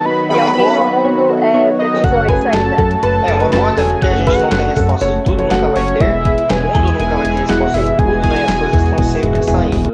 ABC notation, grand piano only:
X:1
M:4/4
L:1/16
Q:1/4=121
K:F#dor
V:1 name="Grand piano"
z16 | z2 B z3 A z B z2 B B z A z | z2 B z3 A z c z2 c f3 z | z16 |
z16 |]